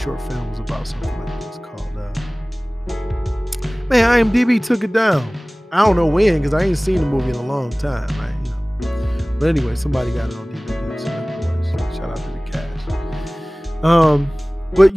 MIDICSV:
0, 0, Header, 1, 5, 480
1, 0, Start_track
1, 0, Tempo, 740741
1, 1876, Time_signature, 4, 2, 24, 8
1, 9653, End_track
2, 0, Start_track
2, 0, Title_t, "Analog synth pad"
2, 0, Program_c, 0, 89
2, 7640, Note_on_c, 0, 87, 93
2, 7641, Note_on_c, 0, 68, 82
2, 7641, Note_on_c, 0, 78, 72
2, 9539, Note_off_c, 0, 68, 0
2, 9539, Note_off_c, 0, 78, 0
2, 9539, Note_off_c, 0, 87, 0
2, 9556, Note_on_c, 0, 57, 83
2, 9558, Note_on_c, 0, 80, 77
2, 9559, Note_on_c, 0, 78, 81
2, 9653, Note_off_c, 0, 57, 0
2, 9653, Note_off_c, 0, 78, 0
2, 9653, Note_off_c, 0, 80, 0
2, 9653, End_track
3, 0, Start_track
3, 0, Title_t, "Upright piano"
3, 0, Program_c, 1, 0
3, 0, Note_on_c, 1, 52, 88
3, 0, Note_on_c, 1, 63, 81
3, 0, Note_on_c, 1, 66, 85
3, 0, Note_on_c, 1, 68, 97
3, 60, Control_c, 1, 64, 127
3, 642, Note_off_c, 1, 52, 0
3, 647, Note_off_c, 1, 63, 0
3, 653, Note_off_c, 1, 66, 0
3, 658, Note_on_c, 1, 52, 85
3, 660, Note_off_c, 1, 68, 0
3, 669, Note_on_c, 1, 63, 73
3, 682, Note_on_c, 1, 66, 75
3, 693, Note_on_c, 1, 68, 92
3, 1843, Note_off_c, 1, 52, 0
3, 1848, Note_off_c, 1, 63, 0
3, 1854, Note_off_c, 1, 66, 0
3, 1857, Note_on_c, 1, 54, 85
3, 1860, Note_off_c, 1, 68, 0
3, 1868, Note_on_c, 1, 64, 83
3, 1878, Note_on_c, 1, 68, 82
3, 1885, Control_c, 1, 64, 0
3, 1890, Note_on_c, 1, 69, 96
3, 1989, Control_c, 1, 64, 127
3, 2562, Note_off_c, 1, 54, 0
3, 2567, Note_off_c, 1, 64, 0
3, 2572, Note_off_c, 1, 68, 0
3, 2578, Note_off_c, 1, 69, 0
3, 2580, Note_on_c, 1, 54, 80
3, 2590, Note_on_c, 1, 64, 76
3, 2602, Note_on_c, 1, 68, 72
3, 2614, Note_on_c, 1, 69, 91
3, 3764, Note_off_c, 1, 54, 0
3, 3768, Note_off_c, 1, 64, 0
3, 3774, Note_off_c, 1, 68, 0
3, 3781, Note_off_c, 1, 69, 0
3, 3783, Note_on_c, 1, 56, 95
3, 3794, Note_on_c, 1, 63, 79
3, 3805, Control_c, 1, 64, 0
3, 3805, Note_on_c, 1, 66, 84
3, 3816, Note_on_c, 1, 71, 105
3, 3901, Control_c, 1, 64, 127
3, 4485, Note_off_c, 1, 56, 0
3, 4490, Note_off_c, 1, 63, 0
3, 4496, Note_off_c, 1, 66, 0
3, 4497, Note_on_c, 1, 56, 85
3, 4501, Note_off_c, 1, 71, 0
3, 4508, Note_on_c, 1, 63, 77
3, 4519, Note_on_c, 1, 66, 76
3, 4532, Note_on_c, 1, 71, 98
3, 5682, Note_off_c, 1, 56, 0
3, 5687, Note_off_c, 1, 63, 0
3, 5693, Note_off_c, 1, 66, 0
3, 5699, Note_off_c, 1, 71, 0
3, 5699, Note_on_c, 1, 47, 87
3, 5713, Note_on_c, 1, 57, 80
3, 5722, Note_on_c, 1, 64, 83
3, 5725, Control_c, 1, 64, 0
3, 5734, Note_on_c, 1, 73, 106
3, 5835, Control_c, 1, 64, 127
3, 6403, Note_off_c, 1, 47, 0
3, 6410, Note_off_c, 1, 57, 0
3, 6414, Note_off_c, 1, 64, 0
3, 6420, Note_off_c, 1, 73, 0
3, 6427, Note_on_c, 1, 47, 88
3, 6434, Note_on_c, 1, 57, 77
3, 6438, Note_on_c, 1, 64, 78
3, 6446, Note_on_c, 1, 73, 97
3, 6891, Note_off_c, 1, 47, 0
3, 6895, Note_off_c, 1, 57, 0
3, 6896, Note_off_c, 1, 64, 0
3, 6900, Note_off_c, 1, 73, 0
3, 6910, Note_on_c, 1, 47, 92
3, 6919, Note_on_c, 1, 57, 84
3, 6921, Note_on_c, 1, 64, 84
3, 6929, Note_on_c, 1, 73, 101
3, 7017, Note_off_c, 1, 47, 0
3, 7022, Note_off_c, 1, 57, 0
3, 7023, Note_off_c, 1, 64, 0
3, 7026, Note_off_c, 1, 73, 0
3, 7048, Note_on_c, 1, 47, 86
3, 7054, Note_on_c, 1, 57, 75
3, 7061, Note_on_c, 1, 64, 76
3, 7065, Note_on_c, 1, 75, 86
3, 7129, Note_off_c, 1, 47, 0
3, 7132, Note_off_c, 1, 57, 0
3, 7135, Note_off_c, 1, 64, 0
3, 7137, Note_off_c, 1, 75, 0
3, 7151, Note_on_c, 1, 47, 88
3, 7157, Note_on_c, 1, 57, 83
3, 7162, Note_on_c, 1, 64, 85
3, 7167, Note_on_c, 1, 76, 94
3, 7609, Note_off_c, 1, 47, 0
3, 7612, Note_off_c, 1, 57, 0
3, 7614, Note_off_c, 1, 64, 0
3, 7617, Note_off_c, 1, 76, 0
3, 7620, Note_on_c, 1, 52, 91
3, 7632, Note_on_c, 1, 63, 86
3, 7642, Note_on_c, 1, 66, 83
3, 7645, Control_c, 1, 64, 0
3, 7653, Note_on_c, 1, 68, 97
3, 7739, Control_c, 1, 64, 127
3, 8323, Note_off_c, 1, 52, 0
3, 8329, Note_off_c, 1, 63, 0
3, 8334, Note_off_c, 1, 66, 0
3, 8340, Note_off_c, 1, 68, 0
3, 8342, Note_on_c, 1, 52, 83
3, 8352, Note_on_c, 1, 63, 79
3, 8366, Note_on_c, 1, 66, 78
3, 8378, Note_on_c, 1, 68, 92
3, 9524, Note_off_c, 1, 52, 0
3, 9530, Note_off_c, 1, 63, 0
3, 9536, Note_off_c, 1, 66, 0
3, 9540, Note_on_c, 1, 54, 89
3, 9542, Note_off_c, 1, 68, 0
3, 9554, Note_on_c, 1, 64, 87
3, 9564, Note_on_c, 1, 68, 78
3, 9565, Control_c, 1, 64, 0
3, 9576, Note_on_c, 1, 69, 101
3, 9653, Note_off_c, 1, 54, 0
3, 9653, Note_off_c, 1, 64, 0
3, 9653, Note_off_c, 1, 68, 0
3, 9653, Note_off_c, 1, 69, 0
3, 9653, End_track
4, 0, Start_track
4, 0, Title_t, "Sub bass"
4, 0, Program_c, 2, 38
4, 0, Note_on_c, 2, 28, 91
4, 896, Note_off_c, 2, 28, 0
4, 1158, Note_on_c, 2, 28, 86
4, 1857, Note_off_c, 2, 28, 0
4, 1877, Note_on_c, 2, 30, 96
4, 2817, Note_off_c, 2, 30, 0
4, 3796, Note_on_c, 2, 32, 93
4, 4736, Note_off_c, 2, 32, 0
4, 4998, Note_on_c, 2, 32, 86
4, 5697, Note_off_c, 2, 32, 0
4, 5718, Note_on_c, 2, 35, 95
4, 6657, Note_off_c, 2, 35, 0
4, 6920, Note_on_c, 2, 30, 85
4, 7039, Note_off_c, 2, 30, 0
4, 7401, Note_on_c, 2, 40, 89
4, 7614, Note_off_c, 2, 40, 0
4, 7638, Note_on_c, 2, 28, 94
4, 8578, Note_off_c, 2, 28, 0
4, 8842, Note_on_c, 2, 28, 86
4, 9539, Note_off_c, 2, 28, 0
4, 9563, Note_on_c, 2, 30, 95
4, 9653, Note_off_c, 2, 30, 0
4, 9653, End_track
5, 0, Start_track
5, 0, Title_t, "Drums"
5, 196, Note_on_c, 9, 42, 63
5, 208, Note_on_c, 9, 38, 31
5, 261, Note_off_c, 9, 42, 0
5, 272, Note_off_c, 9, 38, 0
5, 436, Note_on_c, 9, 42, 74
5, 447, Note_on_c, 9, 38, 101
5, 500, Note_off_c, 9, 42, 0
5, 512, Note_off_c, 9, 38, 0
5, 583, Note_on_c, 9, 38, 38
5, 648, Note_off_c, 9, 38, 0
5, 670, Note_on_c, 9, 42, 61
5, 674, Note_on_c, 9, 36, 88
5, 735, Note_off_c, 9, 42, 0
5, 738, Note_off_c, 9, 36, 0
5, 825, Note_on_c, 9, 38, 51
5, 890, Note_off_c, 9, 38, 0
5, 913, Note_on_c, 9, 42, 76
5, 978, Note_off_c, 9, 42, 0
5, 1152, Note_on_c, 9, 42, 65
5, 1217, Note_off_c, 9, 42, 0
5, 1392, Note_on_c, 9, 42, 79
5, 1404, Note_on_c, 9, 38, 103
5, 1457, Note_off_c, 9, 42, 0
5, 1469, Note_off_c, 9, 38, 0
5, 1633, Note_on_c, 9, 42, 61
5, 1698, Note_off_c, 9, 42, 0
5, 1874, Note_on_c, 9, 42, 82
5, 1939, Note_off_c, 9, 42, 0
5, 2011, Note_on_c, 9, 36, 86
5, 2075, Note_off_c, 9, 36, 0
5, 2111, Note_on_c, 9, 42, 61
5, 2113, Note_on_c, 9, 36, 87
5, 2175, Note_off_c, 9, 42, 0
5, 2178, Note_off_c, 9, 36, 0
5, 2248, Note_on_c, 9, 42, 44
5, 2313, Note_off_c, 9, 42, 0
5, 2348, Note_on_c, 9, 42, 73
5, 2360, Note_on_c, 9, 38, 110
5, 2413, Note_off_c, 9, 42, 0
5, 2424, Note_off_c, 9, 38, 0
5, 2589, Note_on_c, 9, 46, 76
5, 2593, Note_on_c, 9, 36, 88
5, 2654, Note_off_c, 9, 46, 0
5, 2657, Note_off_c, 9, 36, 0
5, 2739, Note_on_c, 9, 38, 49
5, 2803, Note_off_c, 9, 38, 0
5, 2829, Note_on_c, 9, 42, 75
5, 2894, Note_off_c, 9, 42, 0
5, 2979, Note_on_c, 9, 38, 39
5, 3044, Note_off_c, 9, 38, 0
5, 3073, Note_on_c, 9, 42, 67
5, 3138, Note_off_c, 9, 42, 0
5, 3313, Note_on_c, 9, 42, 81
5, 3325, Note_on_c, 9, 38, 109
5, 3378, Note_off_c, 9, 42, 0
5, 3390, Note_off_c, 9, 38, 0
5, 3463, Note_on_c, 9, 38, 53
5, 3528, Note_off_c, 9, 38, 0
5, 3554, Note_on_c, 9, 42, 61
5, 3619, Note_off_c, 9, 42, 0
5, 3791, Note_on_c, 9, 42, 85
5, 3794, Note_on_c, 9, 36, 104
5, 3856, Note_off_c, 9, 42, 0
5, 3859, Note_off_c, 9, 36, 0
5, 4035, Note_on_c, 9, 42, 63
5, 4047, Note_on_c, 9, 38, 34
5, 4100, Note_off_c, 9, 42, 0
5, 4112, Note_off_c, 9, 38, 0
5, 4273, Note_on_c, 9, 42, 73
5, 4285, Note_on_c, 9, 38, 106
5, 4338, Note_off_c, 9, 42, 0
5, 4350, Note_off_c, 9, 38, 0
5, 4423, Note_on_c, 9, 38, 41
5, 4488, Note_off_c, 9, 38, 0
5, 4515, Note_on_c, 9, 36, 92
5, 4515, Note_on_c, 9, 42, 68
5, 4579, Note_off_c, 9, 42, 0
5, 4580, Note_off_c, 9, 36, 0
5, 4663, Note_on_c, 9, 38, 56
5, 4727, Note_off_c, 9, 38, 0
5, 4754, Note_on_c, 9, 42, 77
5, 4818, Note_off_c, 9, 42, 0
5, 4998, Note_on_c, 9, 42, 66
5, 5063, Note_off_c, 9, 42, 0
5, 5237, Note_on_c, 9, 42, 80
5, 5249, Note_on_c, 9, 38, 114
5, 5302, Note_off_c, 9, 42, 0
5, 5314, Note_off_c, 9, 38, 0
5, 5477, Note_on_c, 9, 42, 61
5, 5542, Note_off_c, 9, 42, 0
5, 5717, Note_on_c, 9, 42, 82
5, 5782, Note_off_c, 9, 42, 0
5, 5854, Note_on_c, 9, 36, 87
5, 5919, Note_off_c, 9, 36, 0
5, 5956, Note_on_c, 9, 42, 65
5, 5957, Note_on_c, 9, 36, 86
5, 6021, Note_off_c, 9, 42, 0
5, 6022, Note_off_c, 9, 36, 0
5, 6096, Note_on_c, 9, 42, 43
5, 6161, Note_off_c, 9, 42, 0
5, 6197, Note_on_c, 9, 42, 79
5, 6209, Note_on_c, 9, 38, 107
5, 6262, Note_off_c, 9, 42, 0
5, 6274, Note_off_c, 9, 38, 0
5, 6438, Note_on_c, 9, 36, 90
5, 6438, Note_on_c, 9, 46, 80
5, 6502, Note_off_c, 9, 36, 0
5, 6503, Note_off_c, 9, 46, 0
5, 6586, Note_on_c, 9, 38, 50
5, 6651, Note_off_c, 9, 38, 0
5, 6680, Note_on_c, 9, 42, 82
5, 6744, Note_off_c, 9, 42, 0
5, 6828, Note_on_c, 9, 38, 42
5, 6893, Note_off_c, 9, 38, 0
5, 6919, Note_on_c, 9, 42, 65
5, 6984, Note_off_c, 9, 42, 0
5, 7161, Note_on_c, 9, 42, 80
5, 7173, Note_on_c, 9, 38, 104
5, 7226, Note_off_c, 9, 42, 0
5, 7237, Note_off_c, 9, 38, 0
5, 7309, Note_on_c, 9, 38, 52
5, 7374, Note_off_c, 9, 38, 0
5, 7400, Note_on_c, 9, 42, 63
5, 7464, Note_off_c, 9, 42, 0
5, 7636, Note_on_c, 9, 36, 108
5, 7636, Note_on_c, 9, 42, 82
5, 7701, Note_off_c, 9, 36, 0
5, 7701, Note_off_c, 9, 42, 0
5, 7881, Note_on_c, 9, 42, 69
5, 7892, Note_on_c, 9, 38, 35
5, 7946, Note_off_c, 9, 42, 0
5, 7957, Note_off_c, 9, 38, 0
5, 8116, Note_on_c, 9, 42, 79
5, 8128, Note_on_c, 9, 38, 105
5, 8181, Note_off_c, 9, 42, 0
5, 8193, Note_off_c, 9, 38, 0
5, 8266, Note_on_c, 9, 38, 40
5, 8331, Note_off_c, 9, 38, 0
5, 8358, Note_on_c, 9, 36, 97
5, 8358, Note_on_c, 9, 42, 67
5, 8422, Note_off_c, 9, 36, 0
5, 8422, Note_off_c, 9, 42, 0
5, 8506, Note_on_c, 9, 38, 55
5, 8571, Note_off_c, 9, 38, 0
5, 8597, Note_on_c, 9, 42, 79
5, 8662, Note_off_c, 9, 42, 0
5, 8840, Note_on_c, 9, 42, 64
5, 8905, Note_off_c, 9, 42, 0
5, 9083, Note_on_c, 9, 42, 80
5, 9095, Note_on_c, 9, 38, 114
5, 9148, Note_off_c, 9, 42, 0
5, 9159, Note_off_c, 9, 38, 0
5, 9324, Note_on_c, 9, 42, 59
5, 9389, Note_off_c, 9, 42, 0
5, 9564, Note_on_c, 9, 42, 83
5, 9629, Note_off_c, 9, 42, 0
5, 9653, End_track
0, 0, End_of_file